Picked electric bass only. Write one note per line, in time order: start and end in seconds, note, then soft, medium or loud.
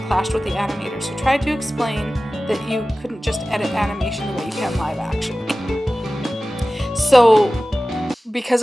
0.00 0.24 A2 medium
0.29 0.45 G1 medium
0.48 0.72 C#2 medium
0.75 0.83 A1 medium
0.95 1.19 A1 medium
1.22 1.30 A2 medium
1.41 1.65 D2 loud
1.68 1.76 D2 medium
1.86 2.11 D3 medium
2.15 2.31 C#2 medium
2.33 2.57 F#2 medium
2.60 2.69 D2 medium
2.80 2.88 D2 medium
3.27 3.51 A1 medium
3.53 3.70 A2 loud
3.72 3.89 F#2 medium
4.01 4.17 A1 loud
4.18 4.35 C#2 loud
4.46 4.63 A2 loud
4.66 4.90 A1 medium
4.92 5.09 A1 loud
5.12 5.36 A1 loud
5.41 5.56 A2 loud
5.59 5.75 F#2 medium
5.87 6.02 A1 loud
6.05 6.21 C#2 medium
6.32 6.49 A2 loud
6.51 6.75 A1 medium
6.79 6.95 A1 loud
6.99 7.22 B1 medium
7.25 7.41 B2 loud
7.44 7.60 A2 medium
7.73 7.88 B1 loud
7.91 8.07 E2 loud